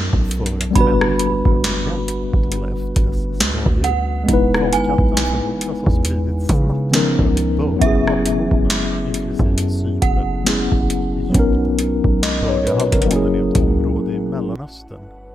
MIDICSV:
0, 0, Header, 1, 5, 480
1, 0, Start_track
1, 0, Tempo, 882353
1, 411, Time_signature, 4, 2, 24, 8
1, 7918, End_track
2, 0, Start_track
2, 0, Title_t, "Synth bell"
2, 0, Program_c, 0, 98
2, 410, Note_on_c, 0, 83, 74
2, 1790, Note_off_c, 0, 83, 0
2, 2090, Note_on_c, 0, 78, 71
2, 2549, Note_off_c, 0, 78, 0
2, 2572, Note_on_c, 0, 80, 73
2, 3951, Note_off_c, 0, 80, 0
2, 4251, Note_on_c, 0, 76, 84
2, 5450, Note_on_c, 0, 78, 67
2, 5630, Note_off_c, 0, 76, 0
2, 6389, Note_off_c, 0, 78, 0
2, 7918, End_track
3, 0, Start_track
3, 0, Title_t, "Tine electric piano"
3, 0, Program_c, 1, 4
3, 0, Control_c, 1, 64, 127
3, 0, Note_on_c, 1, 54, 81
3, 0, Note_on_c, 1, 59, 74
3, 0, Note_on_c, 1, 61, 74
3, 0, Note_on_c, 1, 63, 80
3, 0, Note_on_c, 1, 70, 91
3, 375, Note_off_c, 1, 54, 0
3, 382, Note_off_c, 1, 59, 0
3, 384, Note_on_c, 1, 55, 81
3, 389, Note_off_c, 1, 61, 0
3, 395, Note_off_c, 1, 63, 0
3, 398, Note_on_c, 1, 59, 79
3, 402, Note_off_c, 1, 70, 0
3, 411, Note_on_c, 1, 62, 75
3, 417, Control_c, 1, 64, 0
3, 424, Note_on_c, 1, 66, 78
3, 438, Note_on_c, 1, 71, 89
3, 506, Control_c, 1, 64, 127
3, 2296, Note_off_c, 1, 55, 0
3, 2303, Note_off_c, 1, 59, 0
3, 2305, Note_on_c, 1, 56, 78
3, 2309, Note_off_c, 1, 62, 0
3, 2316, Note_off_c, 1, 66, 0
3, 2318, Note_on_c, 1, 59, 77
3, 2323, Note_off_c, 1, 71, 0
3, 2332, Note_on_c, 1, 63, 76
3, 2337, Control_c, 1, 64, 0
3, 2345, Note_on_c, 1, 64, 73
3, 2358, Note_on_c, 1, 71, 89
3, 2427, Control_c, 1, 64, 127
3, 3736, Note_off_c, 1, 56, 0
3, 3743, Note_off_c, 1, 59, 0
3, 3750, Note_off_c, 1, 63, 0
3, 3756, Note_off_c, 1, 64, 0
3, 3758, Note_on_c, 1, 51, 66
3, 3763, Note_off_c, 1, 71, 0
3, 3765, Note_on_c, 1, 59, 78
3, 3771, Note_on_c, 1, 61, 80
3, 3777, Control_c, 1, 64, 0
3, 3778, Note_on_c, 1, 63, 76
3, 3785, Note_on_c, 1, 70, 90
3, 3793, Note_on_c, 1, 53, 82
3, 3805, Note_off_c, 1, 51, 0
3, 3863, Control_c, 1, 64, 127
3, 4224, Note_on_c, 1, 54, 83
3, 4231, Note_off_c, 1, 59, 0
3, 4238, Note_on_c, 1, 59, 78
3, 4245, Note_off_c, 1, 61, 0
3, 4251, Note_on_c, 1, 61, 75
3, 4254, Note_off_c, 1, 63, 0
3, 4257, Control_c, 1, 64, 0
3, 4258, Note_off_c, 1, 70, 0
3, 4262, Note_off_c, 1, 53, 0
3, 4265, Note_on_c, 1, 64, 74
3, 4278, Note_on_c, 1, 68, 97
3, 4350, Control_c, 1, 64, 127
3, 5656, Note_off_c, 1, 54, 0
3, 5663, Note_off_c, 1, 59, 0
3, 5669, Note_off_c, 1, 61, 0
3, 5676, Note_off_c, 1, 64, 0
3, 5678, Note_on_c, 1, 54, 64
3, 5683, Note_off_c, 1, 68, 0
3, 5685, Note_on_c, 1, 59, 59
3, 5692, Note_on_c, 1, 61, 60
3, 5699, Note_on_c, 1, 64, 60
3, 5705, Note_on_c, 1, 68, 72
3, 6138, Note_off_c, 1, 54, 0
3, 6145, Note_on_c, 1, 54, 81
3, 6152, Note_off_c, 1, 59, 0
3, 6158, Note_on_c, 1, 59, 79
3, 6165, Note_off_c, 1, 61, 0
3, 6172, Note_on_c, 1, 61, 77
3, 6175, Note_off_c, 1, 64, 0
3, 6177, Control_c, 1, 64, 0
3, 6178, Note_off_c, 1, 68, 0
3, 6185, Note_on_c, 1, 63, 77
3, 6198, Note_on_c, 1, 70, 95
3, 6270, Control_c, 1, 64, 127
3, 6652, Note_on_c, 1, 75, 72
3, 6655, Note_off_c, 1, 70, 0
3, 6784, Note_off_c, 1, 75, 0
3, 6791, Note_on_c, 1, 73, 74
3, 6886, Note_off_c, 1, 73, 0
3, 6891, Note_on_c, 1, 71, 79
3, 7023, Note_off_c, 1, 71, 0
3, 7031, Note_on_c, 1, 70, 72
3, 7098, Note_off_c, 1, 54, 0
3, 7104, Note_on_c, 1, 54, 80
3, 7105, Note_off_c, 1, 59, 0
3, 7112, Note_off_c, 1, 61, 0
3, 7117, Note_on_c, 1, 58, 73
3, 7119, Note_off_c, 1, 63, 0
3, 7131, Note_on_c, 1, 61, 71
3, 7138, Control_c, 1, 64, 0
3, 7144, Note_on_c, 1, 64, 75
3, 7158, Note_on_c, 1, 68, 90
3, 7246, Control_c, 1, 64, 127
3, 7258, Note_off_c, 1, 70, 0
3, 7918, Note_off_c, 1, 54, 0
3, 7918, Note_off_c, 1, 58, 0
3, 7918, Note_off_c, 1, 61, 0
3, 7918, Note_off_c, 1, 64, 0
3, 7918, Note_off_c, 1, 68, 0
3, 7918, End_track
4, 0, Start_track
4, 0, Title_t, "808-style bass"
4, 0, Program_c, 2, 38
4, 0, Note_on_c, 2, 42, 111
4, 56, Note_off_c, 2, 42, 0
4, 72, Note_on_c, 2, 35, 112
4, 398, Note_off_c, 2, 35, 0
4, 412, Note_on_c, 2, 31, 121
4, 776, Note_off_c, 2, 31, 0
4, 792, Note_on_c, 2, 31, 111
4, 1252, Note_off_c, 2, 31, 0
4, 1271, Note_on_c, 2, 31, 103
4, 1598, Note_off_c, 2, 31, 0
4, 1612, Note_on_c, 2, 31, 110
4, 1853, Note_on_c, 2, 38, 100
4, 1861, Note_off_c, 2, 31, 0
4, 1984, Note_off_c, 2, 38, 0
4, 1991, Note_on_c, 2, 38, 108
4, 2318, Note_off_c, 2, 38, 0
4, 2333, Note_on_c, 2, 28, 112
4, 2574, Note_on_c, 2, 32, 100
4, 2582, Note_off_c, 2, 28, 0
4, 2705, Note_off_c, 2, 32, 0
4, 2713, Note_on_c, 2, 35, 100
4, 2942, Note_off_c, 2, 35, 0
4, 3192, Note_on_c, 2, 40, 112
4, 3518, Note_off_c, 2, 40, 0
4, 3533, Note_on_c, 2, 49, 100
4, 3896, Note_off_c, 2, 49, 0
4, 3911, Note_on_c, 2, 37, 115
4, 4153, Note_on_c, 2, 41, 94
4, 4161, Note_off_c, 2, 37, 0
4, 4247, Note_off_c, 2, 41, 0
4, 4252, Note_on_c, 2, 30, 110
4, 4616, Note_off_c, 2, 30, 0
4, 4632, Note_on_c, 2, 30, 103
4, 5092, Note_off_c, 2, 30, 0
4, 5112, Note_on_c, 2, 42, 105
4, 5438, Note_off_c, 2, 42, 0
4, 5453, Note_on_c, 2, 30, 107
4, 5816, Note_off_c, 2, 30, 0
4, 5832, Note_on_c, 2, 30, 106
4, 6158, Note_off_c, 2, 30, 0
4, 6173, Note_on_c, 2, 35, 115
4, 6536, Note_off_c, 2, 35, 0
4, 6553, Note_on_c, 2, 35, 107
4, 6894, Note_on_c, 2, 47, 100
4, 6902, Note_off_c, 2, 35, 0
4, 7025, Note_off_c, 2, 47, 0
4, 7032, Note_on_c, 2, 30, 107
4, 7358, Note_off_c, 2, 30, 0
4, 7374, Note_on_c, 2, 37, 110
4, 7603, Note_off_c, 2, 37, 0
4, 7918, End_track
5, 0, Start_track
5, 0, Title_t, "Drums"
5, 70, Note_on_c, 9, 36, 86
5, 125, Note_off_c, 9, 36, 0
5, 169, Note_on_c, 9, 46, 67
5, 170, Note_on_c, 9, 42, 38
5, 223, Note_off_c, 9, 46, 0
5, 225, Note_off_c, 9, 42, 0
5, 250, Note_on_c, 9, 42, 50
5, 305, Note_off_c, 9, 42, 0
5, 330, Note_on_c, 9, 42, 67
5, 385, Note_off_c, 9, 42, 0
5, 411, Note_on_c, 9, 36, 126
5, 411, Note_on_c, 9, 42, 75
5, 465, Note_off_c, 9, 36, 0
5, 465, Note_off_c, 9, 42, 0
5, 551, Note_on_c, 9, 37, 98
5, 606, Note_off_c, 9, 37, 0
5, 650, Note_on_c, 9, 42, 76
5, 704, Note_off_c, 9, 42, 0
5, 791, Note_on_c, 9, 36, 104
5, 845, Note_off_c, 9, 36, 0
5, 892, Note_on_c, 9, 42, 73
5, 893, Note_on_c, 9, 38, 122
5, 946, Note_off_c, 9, 42, 0
5, 948, Note_off_c, 9, 38, 0
5, 1133, Note_on_c, 9, 42, 68
5, 1187, Note_off_c, 9, 42, 0
5, 1270, Note_on_c, 9, 36, 98
5, 1325, Note_off_c, 9, 36, 0
5, 1369, Note_on_c, 9, 42, 81
5, 1423, Note_off_c, 9, 42, 0
5, 1610, Note_on_c, 9, 42, 55
5, 1611, Note_on_c, 9, 36, 100
5, 1665, Note_off_c, 9, 42, 0
5, 1666, Note_off_c, 9, 36, 0
5, 1852, Note_on_c, 9, 42, 68
5, 1853, Note_on_c, 9, 38, 121
5, 1906, Note_off_c, 9, 42, 0
5, 1907, Note_off_c, 9, 38, 0
5, 1990, Note_on_c, 9, 36, 90
5, 2045, Note_off_c, 9, 36, 0
5, 2088, Note_on_c, 9, 42, 61
5, 2143, Note_off_c, 9, 42, 0
5, 2331, Note_on_c, 9, 36, 123
5, 2331, Note_on_c, 9, 42, 77
5, 2385, Note_off_c, 9, 36, 0
5, 2386, Note_off_c, 9, 42, 0
5, 2472, Note_on_c, 9, 37, 95
5, 2526, Note_off_c, 9, 37, 0
5, 2571, Note_on_c, 9, 42, 80
5, 2625, Note_off_c, 9, 42, 0
5, 2711, Note_on_c, 9, 36, 101
5, 2766, Note_off_c, 9, 36, 0
5, 2812, Note_on_c, 9, 42, 72
5, 2813, Note_on_c, 9, 38, 127
5, 2866, Note_off_c, 9, 42, 0
5, 2868, Note_off_c, 9, 38, 0
5, 3053, Note_on_c, 9, 42, 69
5, 3107, Note_off_c, 9, 42, 0
5, 3190, Note_on_c, 9, 36, 106
5, 3245, Note_off_c, 9, 36, 0
5, 3290, Note_on_c, 9, 42, 82
5, 3344, Note_off_c, 9, 42, 0
5, 3531, Note_on_c, 9, 36, 98
5, 3531, Note_on_c, 9, 42, 55
5, 3586, Note_off_c, 9, 36, 0
5, 3586, Note_off_c, 9, 42, 0
5, 3772, Note_on_c, 9, 42, 74
5, 3773, Note_on_c, 9, 38, 127
5, 3827, Note_off_c, 9, 42, 0
5, 3828, Note_off_c, 9, 38, 0
5, 3910, Note_on_c, 9, 36, 92
5, 3965, Note_off_c, 9, 36, 0
5, 4010, Note_on_c, 9, 42, 58
5, 4064, Note_off_c, 9, 42, 0
5, 4251, Note_on_c, 9, 36, 123
5, 4252, Note_on_c, 9, 42, 73
5, 4305, Note_off_c, 9, 36, 0
5, 4306, Note_off_c, 9, 42, 0
5, 4393, Note_on_c, 9, 37, 91
5, 4447, Note_off_c, 9, 37, 0
5, 4491, Note_on_c, 9, 42, 80
5, 4545, Note_off_c, 9, 42, 0
5, 4631, Note_on_c, 9, 36, 96
5, 4686, Note_off_c, 9, 36, 0
5, 4732, Note_on_c, 9, 42, 71
5, 4733, Note_on_c, 9, 38, 127
5, 4787, Note_off_c, 9, 42, 0
5, 4788, Note_off_c, 9, 38, 0
5, 4973, Note_on_c, 9, 42, 66
5, 5027, Note_off_c, 9, 42, 0
5, 5110, Note_on_c, 9, 36, 108
5, 5165, Note_off_c, 9, 36, 0
5, 5210, Note_on_c, 9, 42, 79
5, 5264, Note_off_c, 9, 42, 0
5, 5451, Note_on_c, 9, 36, 104
5, 5451, Note_on_c, 9, 42, 55
5, 5506, Note_off_c, 9, 36, 0
5, 5506, Note_off_c, 9, 42, 0
5, 5693, Note_on_c, 9, 42, 75
5, 5694, Note_on_c, 9, 38, 121
5, 5747, Note_off_c, 9, 42, 0
5, 5748, Note_off_c, 9, 38, 0
5, 5831, Note_on_c, 9, 36, 90
5, 5885, Note_off_c, 9, 36, 0
5, 5930, Note_on_c, 9, 42, 61
5, 5984, Note_off_c, 9, 42, 0
5, 6171, Note_on_c, 9, 36, 127
5, 6172, Note_on_c, 9, 42, 79
5, 6226, Note_off_c, 9, 36, 0
5, 6226, Note_off_c, 9, 42, 0
5, 6411, Note_on_c, 9, 42, 78
5, 6466, Note_off_c, 9, 42, 0
5, 6552, Note_on_c, 9, 36, 99
5, 6606, Note_off_c, 9, 36, 0
5, 6652, Note_on_c, 9, 42, 72
5, 6654, Note_on_c, 9, 38, 125
5, 6707, Note_off_c, 9, 42, 0
5, 6708, Note_off_c, 9, 38, 0
5, 6891, Note_on_c, 9, 42, 41
5, 6946, Note_off_c, 9, 42, 0
5, 6961, Note_on_c, 9, 42, 52
5, 7015, Note_off_c, 9, 42, 0
5, 7031, Note_on_c, 9, 36, 110
5, 7031, Note_on_c, 9, 42, 63
5, 7081, Note_off_c, 9, 42, 0
5, 7081, Note_on_c, 9, 42, 74
5, 7085, Note_off_c, 9, 36, 0
5, 7130, Note_off_c, 9, 42, 0
5, 7130, Note_on_c, 9, 42, 85
5, 7185, Note_off_c, 9, 42, 0
5, 7371, Note_on_c, 9, 42, 58
5, 7372, Note_on_c, 9, 36, 100
5, 7426, Note_off_c, 9, 36, 0
5, 7426, Note_off_c, 9, 42, 0
5, 7918, End_track
0, 0, End_of_file